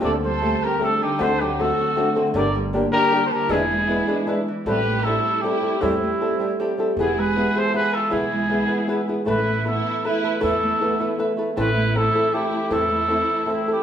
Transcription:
Already playing: A#3 D#4 F4
0.00 D2 D3 A3 C4 G4 A4 D5
0.04 D3 A4
0.24 G3 A4 C5
0.41 A3 C4 G4 A4
0.63 C4 G4 A#4
0.79 A3 C4 G4 A4
0.83 D4 A4
1.03 D3 D#4 G4
1.18 D2 D3 A3 C4 F#4 A4
1.23 D3 C5
1.40 F#3 D#4 G4
1.59 A3 C4 F#4 A4
1.79 C4
1.96 A3 C4 D4 F#4 A4
2.15 D3 A3 C4 F#4 A4
2.34 G1 D3 G3 D4 G4 A#4 D5
2.55 G3
2.73 G3 A#3 D4 G4 A#4
2.92 G3 D4 G4 A#4
3.12 G3 D4 G4 A#4 D5
3.26 A4 C5
3.32 D3 G4 A#4
3.49 E1 E3 G#3 D4 E4 G#4 B4
3.71 G#3
3.88 G#3 B3 D4 E4 B4
4.07 G#3 D4 E4 B4
4.27 G#3 D4 E4 B4
4.48 E3
4.66 A1 A2 E3 G3 C4 E4 G4 A4 B4
4.87 A3
5.03 G3 C4 E4 A4
5.27 E4
5.41 G3 C4 E4 G4 A4
5.45 G4
5.61 G3 C4 E4 A4
5.81 E2 A2 E3 G3 C4 E4 A4
6.03 A3
6.20 G3 C4 E4 A4
6.39 G3 C4 E4 A4
6.59 G3 C4 E4 G4 A4
6.77 G3 C4 E4 A4
6.97 E1 E3 B3 E4 G#4 B4
7.01 E4 G#4
7.17 G#3 G#4 B4
7.36 B3 E4 G#4 B4
7.55 B3 E4 G#4 A4 B4 C5
7.74 B3 E4 G#4 B4 E5
7.94 F4 A4
8.10 B1 E3 B3 E4 G#4 B4
8.32 G#3
8.49 B3 E4 G#4 B4
8.66 B3 E4 G#4 B4
8.70 E4
8.87 B3 E4 G#4 B4 E5
9.07 B3 E4 G#4 B4
9.25 A1 A2 E3 A3 E4 A4 B4
9.29 E4
9.48 A3
9.64 A3 B3 E4 A4 B4
9.86 E4
10.04 A3 E4 A4 B4 E5
10.23 A3 E4 A4 B4
10.40 E2 A2 E3 A3 E4 A4 B4
10.44 E4
10.63 A3
10.80 A3 B3 E4 A4 B4
10.99 A3 E4 A4 B4
11.18 A3 E4 A4 B4 E5
11.37 A3 E4 A4 B4
11.57 A1 A2 E3 A3 C4 E4 A4 B4
11.76 A3
11.95 A3 C4 E4 A4
12.13 A3 C4 E4 A4
12.32 A3 C4 E4 G4 A4 E5
12.51 A3 C4 E4 A4
12.70 E2 A2 E3 A3 C4 E4 A4
12.91 A3
13.08 A3 C4 E4 A4
13.31 E4
13.46 A3 C4 E4 A4 E5
13.51 C4 E4
13.66 A3 C4 E4 A4
13.71 E4 G4

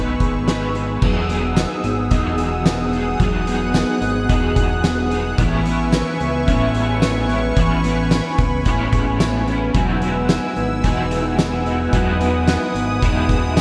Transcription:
Already playing: B1 D#3 G#3 B3 D#4 G#4 B4 G#5 C#6 E6
0.20 G#1 G#4, kick, closed hi-hat
0.47 G#3 B3 D#4, snare, closed hi-hat
0.52 B4
0.75 G#4, closed hi-hat
1.01 E1 E2 E3 F#3 B3 D#4 G#4 F#5 D#6 E6, kick, crash
1.28 B3 D#4 G#4, closed hi-hat
1.33 F#3
1.56 D#4, snare, closed hi-hat, tambourine
1.84 G#1 B3, closed hi-hat
2.11 E1 E2 E3 F#3 B3 D#4 G#4, kick, closed hi-hat
2.38 G#4, closed hi-hat
2.65 B3, snare, closed hi-hat, tambourine
2.91 B3 D#4 G#4, closed hi-hat
2.97 F#3
3.19 E1 E2 E3 F#3 B3 D#4 G#4 F#6, kick, closed hi-hat
3.46 B3 D#4 G#4, closed hi-hat
3.51 F#3
3.74 D#4, snare, closed hi-hat, tambourine
4.01 G#1 B3, closed hi-hat
4.28 E1 E2 E3 F#3 B3 D#4 G#4, kick, closed hi-hat
4.56 G#4, kick, closed hi-hat
4.84 B3, snare, closed hi-hat, tambourine
5.10 B3 D#4 G#4, closed hi-hat
5.15 F#3
5.37 A1 A2 E3 G#3 B3 C#4 E4 B4 E5 G#5 C#6, kick, closed hi-hat
5.64 B3 E4, closed hi-hat
5.69 C#4
5.92 C#4, snare, closed hi-hat, tambourine
6.20 C#2 B3, closed hi-hat
6.47 A1 A2 G#3 B3 C#4 E4, kick, closed hi-hat
6.75 G#4, closed hi-hat
7.02 B3, snare, closed hi-hat, tambourine
7.28 B3 C#4 E4, closed hi-hat
7.33 C#4
7.56 A1 A2 E3 G#3 B3 C#4 E4 B5, kick, closed hi-hat
7.83 B3 E4, closed hi-hat
7.88 C#4
8.11 C#4, snare, closed hi-hat, tambourine
8.38 C#2 B3, kick, closed hi-hat
8.65 A1 A2 G#3 B3 C#4 E4, kick, closed hi-hat
8.93 G#4, kick, closed hi-hat
9.20 B3, snare, closed hi-hat, tambourine
9.47 B3 C#4 E4, closed hi-hat
9.52 C#4
9.74 E1 E2 E3 F#3 G#3 D#4 E4 F#4 B4 F#5 E6, kick, closed hi-hat
10.01 B3 D#4 E4 F#4, closed hi-hat
10.06 G#3
10.29 D#4, snare, closed hi-hat, tambourine
10.56 G#1 B3, closed hi-hat
10.83 E1 E2 E3 G#3 D#4 E4 F#4, kick, closed hi-hat
11.11 G#4, closed hi-hat
11.39 B3, snare, closed hi-hat, tambourine
11.65 D#4 E4 F#4, closed hi-hat
11.70 G#3
11.92 E1 E2 E3 F#3 G#3 D#4 E4 F#4 D#6, kick, closed hi-hat
12.19 B3 D#4 E4 F#4, closed hi-hat
12.24 G#3
12.47 D#4, snare, closed hi-hat, tambourine
12.75 G#1 B3, closed hi-hat
13.01 E1 E2 E3 G#3 D#4 E4 F#4, kick, closed hi-hat
13.29 G#4, kick, closed hi-hat
13.57 B3, snare, closed hi-hat, tambourine

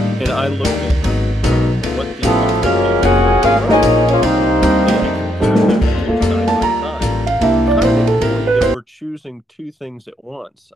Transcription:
Already playing: A2 D#3 G3 A#3 D4
0.24 G2 D#3 G3 A#3 D4, kick, ride
0.63 D#2 D#3 G3 A#3 D4, kick, snare, hi-hat pedal, ride
0.90 kick, ride
1.02 G#1 G#2 F#3 B3 D#4, kick, ride
1.43 B1 G#2 F#3 G#3 B3 D#4 F#4 A#4, kick, hi-hat pedal, ride
1.82 C#2 C#3 A3 B3 F4, kick, ride
2.09 muted upright bass stroke
2.22 A1 B2 C#3 F3 A3 B3 C#4 E4 F4 G4 A4, kick, hi-hat pedal, ride
2.49 ride
2.62 F#1 C#3 F3 F#3 G#3 A#3 C#4 F4 G#4 A#4, kick, ride
3.01 F1 F#3 A#3 C#4 F4 F#4 G#4 A#4 F#5, kick, hi-hat pedal, ride
3.42 G#1 F#3 A#3 C#4 F4 G#4 A#4 F5, kick, ride
3.56 snare
3.67 F3 A#3 D#4, snare
3.71 C#4 G#4 A#4 D#5
3.81 A#1 F#3 A#3 F4 G#4, kick, hi-hat pedal, ride
4.07 F3 A#3 C#4 G#4, ride
4.11 F4 C#5
4.21 C2 C3 D#3 G3 A#3 C4 D4 D#4 G4 C5, kick, ride
4.61 D2 C3 D#3 G3 A#3 C4 D4 D#4 A#4, kick, hi-hat pedal, ride
4.88 snare, ride
5.01 F2 D#3 A3 D4, kick
5.40 F2 A2 D#3 G3 A3 C4 D4 D#4 A4, hi-hat pedal
5.44 D4
5.55 snare
5.67 muted upright bass stroke, snare
5.80 G2 G3 A#3 F4 A4, kick, crash
5.94 F2
6.07 D2 A3 A#3 F4
6.20 F2 G3 A#3 F4 A4, kick, hi-hat pedal, ride
6.47 A5, snare, ride
6.60 D2 G3 A#3 F4 A4 A#5, kick, ride
7.00 A1 G3 A#3 F4 A4, kick, hi-hat pedal, ride
7.27 F5, ride
7.40 C2 C3 A#3 D4 E4 G4 E5, kick, ride
7.68 D5
7.81 A#1 C3 A#3 E4 G4 C5, kick, hi-hat pedal, ride
8.07 A4, ride
8.21 A1 C3 A#3 E4 G4 A#4, kick, ride
8.47 B4
8.60 G1 C3 A#3 E4 G4 C5, kick, hi-hat pedal, ride

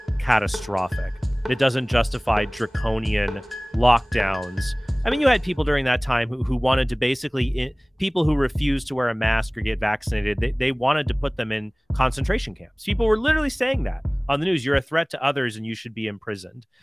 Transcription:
0.08 kick
0.31 shaker
0.46 kick
0.54 cross-stick
0.77 shaker
0.92 kick, claves
1.23 kick, shaker
1.45 cross-stick
1.60 shaker
1.69 shaker
1.91 kick
2.14 shaker
2.29 kick
2.37 cross-stick
2.60 shaker
2.75 kick, claves
3.05 kick, shaker
3.28 cross-stick
3.43 shaker
3.51 claves, shaker
3.74 kick
3.97 shaker
4.12 kick, claves
4.20 cross-stick
4.34 claves
4.42 shaker
4.57 kick, claves
4.88 kick, shaker
5.11 cross-stick
5.26 kick, shaker
5.34 shaker
5.57 kick
5.95 kick
6.41 kick
6.72 kick
7.41 kick
8.24 kick
8.55 kick
9.24 kick
9.61 kick
10.07 kick
10.38 kick
11.07 kick
11.90 kick
12.21 kick
12.90 kick
13.28 kick
13.74 kick
14.05 kick
14.74 kick

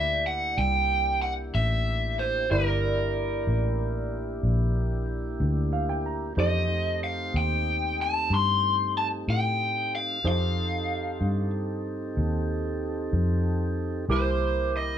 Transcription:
Already playing: D2 A#3 D4 E4 G4 A#4 D5 E5
0.27 F#5
0.58 C2 G5
1.22 F#5
1.55 A1 E5
2.19 C5
2.49 G1 A#3 D4 E4 G4 A#4 D5
3.47 A1
4.43 A#1
5.40 D2
5.73 F5
5.89 G5
6.06 A#5
6.35 F2 E3 A#3 C#4 D#4 G4 A4 C5
6.40 D#5
6.67 A3 C4 D#4 G4
7.04 F5
7.34 D#2 G5
8.02 A5
8.30 G2
8.34 C6
8.98 A5
9.28 A2 G5
9.95 F5
10.23 F2 C4 D#4 G4 A4 C5
10.28 F5
11.21 G2
12.17 D#2
13.13 F2
14.09 C2 D3 A#3 E4 G4 A#4 C5 D6
14.77 D#5

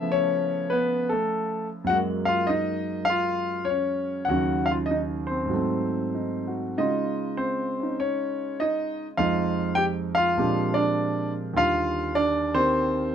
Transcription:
Already playing: C#3 F3 A3 B3 E4 E5
0.12 C#4 C#5
0.70 B3 B4
1.09 A3 A4
1.84 F#2 F#5
1.89 F#3 G#3 F#4
1.96 A#3
2.25 F4 F5
2.47 D#4 D#5
3.05 F5
3.10 F4
3.65 C#5
3.70 C#4
4.25 D#2 F#5
4.30 C#3 D#3 F#3 F#4
4.66 F5
4.71 F4
4.86 D#5
4.91 D#4
5.27 C5
5.31 C4
5.46 G#2
5.50 F#3 A3
5.56 C4
6.14 D#4
6.48 F#4
6.78 C#3 G#3 D#4 F4 D#5
7.37 C4 C5
7.80 C#4 D#4
8.00 C#4 C#5
8.60 D#4 D#5
9.17 F2 F3 G#3 D#4 F4 F5
9.75 G4 G5
10.15 F4 F5
10.37 A#2 F3 G#3 C4 D4 G4
10.74 D4 D5
11.54 D#2 D3 G3 F4 F5
12.15 D4 D5
12.54 D#3 A#3 C4 G4 C5

